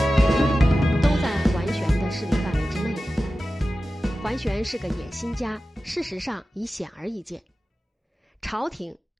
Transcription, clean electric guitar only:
0, 0, Header, 1, 2, 480
1, 0, Start_track
1, 0, Key_signature, 4, "minor"
1, 0, Tempo, 429492
1, 1157, Time_signature, 4, 2, 24, 8
1, 9756, End_track
2, 0, Start_track
2, 0, Title_t, "Clean electric guitar"
2, 0, Program_c, 0, 27
2, 0, Note_on_c, 0, 64, 80
2, 185, Note_off_c, 0, 64, 0
2, 190, Note_on_c, 0, 68, 82
2, 644, Note_off_c, 0, 68, 0
2, 679, Note_on_c, 0, 68, 88
2, 908, Note_off_c, 0, 68, 0
2, 921, Note_on_c, 0, 68, 83
2, 1143, Note_off_c, 0, 68, 0
2, 1156, Note_on_c, 0, 68, 87
2, 1394, Note_off_c, 0, 68, 0
2, 1398, Note_on_c, 0, 66, 70
2, 1846, Note_off_c, 0, 66, 0
2, 1879, Note_on_c, 0, 64, 74
2, 2116, Note_off_c, 0, 64, 0
2, 2126, Note_on_c, 0, 68, 72
2, 2570, Note_off_c, 0, 68, 0
2, 2603, Note_on_c, 0, 68, 75
2, 2837, Note_off_c, 0, 68, 0
2, 2846, Note_on_c, 0, 66, 73
2, 3076, Note_off_c, 0, 66, 0
2, 3080, Note_on_c, 0, 68, 97
2, 3315, Note_off_c, 0, 68, 0
2, 3323, Note_on_c, 0, 66, 71
2, 3769, Note_off_c, 0, 66, 0
2, 3800, Note_on_c, 0, 64, 74
2, 4031, Note_off_c, 0, 64, 0
2, 4035, Note_on_c, 0, 68, 74
2, 4485, Note_off_c, 0, 68, 0
2, 4518, Note_on_c, 0, 66, 72
2, 4742, Note_off_c, 0, 66, 0
2, 4756, Note_on_c, 0, 66, 74
2, 4989, Note_off_c, 0, 66, 0
2, 4993, Note_on_c, 0, 68, 93
2, 5233, Note_off_c, 0, 68, 0
2, 5238, Note_on_c, 0, 66, 71
2, 5687, Note_off_c, 0, 66, 0
2, 5723, Note_on_c, 0, 64, 70
2, 5959, Note_off_c, 0, 64, 0
2, 5964, Note_on_c, 0, 68, 74
2, 6411, Note_off_c, 0, 68, 0
2, 6437, Note_on_c, 0, 66, 76
2, 6665, Note_off_c, 0, 66, 0
2, 6669, Note_on_c, 0, 64, 67
2, 6913, Note_off_c, 0, 64, 0
2, 6919, Note_on_c, 0, 68, 84
2, 7164, Note_off_c, 0, 68, 0
2, 7164, Note_on_c, 0, 66, 67
2, 7642, Note_off_c, 0, 66, 0
2, 7642, Note_on_c, 0, 64, 64
2, 7877, Note_off_c, 0, 64, 0
2, 7882, Note_on_c, 0, 68, 70
2, 8334, Note_off_c, 0, 68, 0
2, 8365, Note_on_c, 0, 66, 73
2, 8603, Note_off_c, 0, 66, 0
2, 8608, Note_on_c, 0, 64, 64
2, 8846, Note_off_c, 0, 64, 0
2, 9756, End_track
0, 0, End_of_file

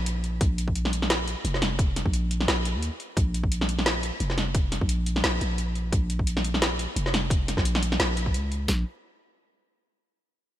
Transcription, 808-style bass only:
0, 0, Header, 1, 2, 480
1, 0, Start_track
1, 0, Key_signature, -5, "minor"
1, 0, Tempo, 344828
1, 568, Time_signature, 4, 2, 24, 8
1, 14748, End_track
2, 0, Start_track
2, 0, Title_t, "808-style bass"
2, 0, Program_c, 0, 38
2, 0, Note_on_c, 0, 34, 89
2, 556, Note_off_c, 0, 34, 0
2, 569, Note_on_c, 0, 34, 105
2, 1885, Note_off_c, 0, 34, 0
2, 2011, Note_on_c, 0, 29, 87
2, 2846, Note_off_c, 0, 29, 0
2, 2862, Note_on_c, 0, 34, 104
2, 3435, Note_off_c, 0, 34, 0
2, 3450, Note_on_c, 0, 34, 104
2, 3825, Note_on_c, 0, 39, 93
2, 3846, Note_off_c, 0, 34, 0
2, 4042, Note_off_c, 0, 39, 0
2, 4411, Note_on_c, 0, 34, 108
2, 5725, Note_off_c, 0, 34, 0
2, 5850, Note_on_c, 0, 29, 84
2, 6685, Note_off_c, 0, 29, 0
2, 6702, Note_on_c, 0, 34, 99
2, 7275, Note_off_c, 0, 34, 0
2, 7292, Note_on_c, 0, 34, 98
2, 7513, Note_off_c, 0, 34, 0
2, 7533, Note_on_c, 0, 34, 87
2, 8237, Note_off_c, 0, 34, 0
2, 8248, Note_on_c, 0, 34, 104
2, 9564, Note_off_c, 0, 34, 0
2, 9690, Note_on_c, 0, 29, 83
2, 10525, Note_off_c, 0, 29, 0
2, 10539, Note_on_c, 0, 34, 97
2, 11113, Note_off_c, 0, 34, 0
2, 11127, Note_on_c, 0, 34, 104
2, 11607, Note_on_c, 0, 37, 98
2, 11628, Note_off_c, 0, 34, 0
2, 12074, Note_off_c, 0, 37, 0
2, 12093, Note_on_c, 0, 34, 103
2, 12314, Note_off_c, 0, 34, 0
2, 14748, End_track
0, 0, End_of_file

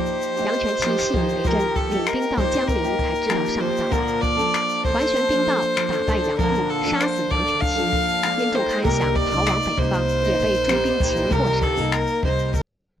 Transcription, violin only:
0, 0, Header, 1, 2, 480
1, 0, Start_track
1, 0, Key_signature, -2, "major"
1, 0, Tempo, 616016
1, 1132, Time_signature, 4, 2, 24, 8
1, 9831, End_track
2, 0, Start_track
2, 0, Title_t, "Violin"
2, 0, Program_c, 0, 40
2, 0, Note_on_c, 0, 72, 81
2, 1146, Note_on_c, 0, 70, 83
2, 1158, Note_off_c, 0, 72, 0
2, 1373, Note_on_c, 0, 69, 70
2, 1385, Note_off_c, 0, 70, 0
2, 1611, Note_on_c, 0, 70, 74
2, 1623, Note_off_c, 0, 69, 0
2, 1849, Note_off_c, 0, 70, 0
2, 1853, Note_on_c, 0, 72, 76
2, 2088, Note_on_c, 0, 70, 74
2, 2100, Note_off_c, 0, 72, 0
2, 2808, Note_on_c, 0, 72, 76
2, 2819, Note_off_c, 0, 70, 0
2, 3052, Note_on_c, 0, 70, 78
2, 3064, Note_off_c, 0, 72, 0
2, 3286, Note_on_c, 0, 74, 86
2, 3298, Note_off_c, 0, 70, 0
2, 3770, Note_off_c, 0, 74, 0
2, 3774, Note_on_c, 0, 72, 100
2, 4943, Note_off_c, 0, 72, 0
2, 4978, Note_on_c, 0, 70, 85
2, 5221, Note_on_c, 0, 69, 77
2, 5233, Note_off_c, 0, 70, 0
2, 5463, Note_on_c, 0, 72, 82
2, 5475, Note_off_c, 0, 69, 0
2, 5698, Note_on_c, 0, 74, 78
2, 5709, Note_off_c, 0, 72, 0
2, 5930, Note_on_c, 0, 77, 94
2, 5942, Note_off_c, 0, 74, 0
2, 6664, Note_on_c, 0, 72, 83
2, 6675, Note_off_c, 0, 77, 0
2, 6891, Note_off_c, 0, 72, 0
2, 6895, Note_on_c, 0, 70, 85
2, 7138, Note_on_c, 0, 74, 88
2, 7149, Note_off_c, 0, 70, 0
2, 7625, Note_on_c, 0, 72, 95
2, 7637, Note_off_c, 0, 74, 0
2, 8823, Note_on_c, 0, 70, 89
2, 8835, Note_off_c, 0, 72, 0
2, 9059, Note_on_c, 0, 69, 77
2, 9070, Note_off_c, 0, 70, 0
2, 9304, Note_on_c, 0, 70, 78
2, 9316, Note_off_c, 0, 69, 0
2, 9536, Note_off_c, 0, 70, 0
2, 9544, Note_on_c, 0, 72, 73
2, 9760, Note_off_c, 0, 72, 0
2, 9784, Note_on_c, 0, 70, 81
2, 9831, Note_off_c, 0, 70, 0
2, 9831, End_track
0, 0, End_of_file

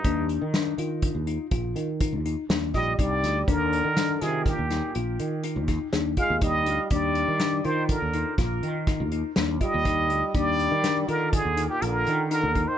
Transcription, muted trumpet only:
0, 0, Header, 1, 2, 480
1, 0, Start_track
1, 0, Key_signature, -3, "major"
1, 0, Tempo, 490597
1, 45, Time_signature, 7, 2, 24, 8
1, 12500, End_track
2, 0, Start_track
2, 0, Title_t, "Muted trumpet"
2, 0, Program_c, 0, 59
2, 0, Note_on_c, 0, 63, 75
2, 290, Note_off_c, 0, 63, 0
2, 2682, Note_on_c, 0, 75, 91
2, 2920, Note_on_c, 0, 74, 93
2, 2935, Note_off_c, 0, 75, 0
2, 3421, Note_on_c, 0, 70, 85
2, 3435, Note_off_c, 0, 74, 0
2, 4127, Note_on_c, 0, 68, 75
2, 4142, Note_off_c, 0, 70, 0
2, 4375, Note_on_c, 0, 67, 68
2, 4390, Note_off_c, 0, 68, 0
2, 4850, Note_off_c, 0, 67, 0
2, 6047, Note_on_c, 0, 77, 93
2, 6269, Note_off_c, 0, 77, 0
2, 6293, Note_on_c, 0, 75, 97
2, 6736, Note_off_c, 0, 75, 0
2, 6765, Note_on_c, 0, 74, 87
2, 7484, Note_on_c, 0, 72, 78
2, 7499, Note_off_c, 0, 74, 0
2, 7720, Note_off_c, 0, 72, 0
2, 7726, Note_on_c, 0, 70, 72
2, 8172, Note_off_c, 0, 70, 0
2, 9410, Note_on_c, 0, 75, 102
2, 10128, Note_on_c, 0, 74, 104
2, 10143, Note_off_c, 0, 75, 0
2, 10848, Note_on_c, 0, 70, 87
2, 10863, Note_off_c, 0, 74, 0
2, 11091, Note_on_c, 0, 68, 91
2, 11106, Note_off_c, 0, 70, 0
2, 11437, Note_off_c, 0, 68, 0
2, 11443, Note_on_c, 0, 67, 86
2, 11563, Note_on_c, 0, 70, 89
2, 11577, Note_off_c, 0, 67, 0
2, 12037, Note_off_c, 0, 70, 0
2, 12043, Note_on_c, 0, 70, 87
2, 12407, Note_on_c, 0, 72, 82
2, 12422, Note_off_c, 0, 70, 0
2, 12500, Note_off_c, 0, 72, 0
2, 12500, End_track
0, 0, End_of_file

